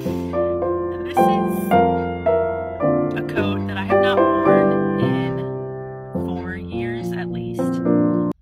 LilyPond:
<<
  \new Staff \with { instrumentName = "Upright piano" } { \time 3/4 \key f \major \tempo 4 = 109 r8 <f' d''>8 <f' c''>4 <c'' g''>4 | <bes' f''>4 <bes' e''>4 <f' d''>8. r16 | r4 <g' d''>8 <e' c''>8 <g' d''>4~ | <g' d''>2 r4 |
\key bes \major r4. c'8 <f bes d'>4 | }
  \new Staff \with { instrumentName = "Upright piano" } { \clef bass \time 3/4 \key f \major f,2 <f g a>4 | f,2 <d bes c'>4 | g,2 <d g b>4 | c2 f,4 |
\key bes \major bes,8 f8 bes,8 f8 bes,8 f8 | }
>>